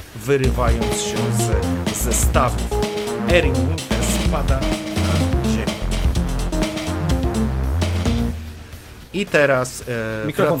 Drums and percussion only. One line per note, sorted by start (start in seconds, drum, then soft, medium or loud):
0.44 kick loud
0.44 closed hi-hat medium
0.68 kick loud
0.68 closed hi-hat medium
0.81 snare soft
0.92 snare loud
0.92 closed hi-hat medium
1.05 snare soft
1.16 snare medium
1.16 closed hi-hat medium
1.39 closed hi-hat loud
1.52 kick medium
1.62 closed hi-hat medium
1.86 snare loud
1.86 closed hi-hat medium
2.10 snare soft
2.10 closed hi-hat medium
2.23 kick loud
2.34 kick loud
2.34 closed hi-hat medium
2.48 closed hi-hat soft
2.58 closed hi-hat medium
2.72 closed hi-hat soft
2.82 snare loud
2.82 closed hi-hat medium
2.96 snare medium
3.07 closed hi-hat medium
3.30 kick loud
3.30 closed hi-hat medium
3.43 kick medium
3.54 closed hi-hat medium
3.78 closed hi-hat medium
3.91 snare loud
4.01 snare medium
4.01 closed hi-hat medium
4.08 snare medium
4.08 closed hi-hat medium
4.14 snare medium
4.14 closed hi-hat medium
4.19 snare loud
4.19 closed hi-hat medium
4.25 kick loud
4.25 closed hi-hat medium
4.48 kick loud
4.48 closed hi-hat medium
4.61 snare medium
4.72 snare loud
4.72 closed hi-hat medium
4.85 snare soft
4.96 snare medium
4.96 closed hi-hat medium
5.03 snare medium
5.03 closed hi-hat medium
5.09 snare medium
5.09 closed hi-hat medium
5.14 snare loud
5.14 closed hi-hat medium
5.20 closed hi-hat medium
5.33 kick loud
5.44 closed hi-hat medium
5.67 snare loud
5.67 closed hi-hat medium
5.91 snare soft
5.91 closed hi-hat medium
6.04 kick medium
6.15 kick loud
6.15 closed hi-hat medium
6.29 closed hi-hat soft
6.39 closed hi-hat medium
6.52 closed hi-hat soft
6.62 snare loud
6.62 closed hi-hat medium
6.76 snare medium
6.87 closed hi-hat medium
7.09 kick loud
7.09 closed hi-hat medium
7.23 kick loud
7.34 closed hi-hat medium
7.81 snare loud
7.81 closed hi-hat medium
7.95 snare soft
8.05 snare loud
8.05 floor tom loud
8.05 crash medium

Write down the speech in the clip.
wyrywając się z, ze stawów. Erin Winter spada na ziemię. I teraz e, Mikrofon.